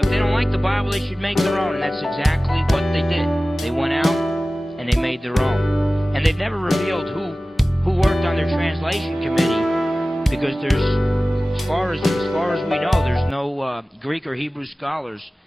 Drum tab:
HH |x-xx-x|x-xx-x|x-xx-x|x-xx-x|
SD |---o--|---o--|---o--|---o--|
BD |o----o|o----o|o-o--o|o----o|

HH |x-xx-x|
SD |---o--|
BD |o----o|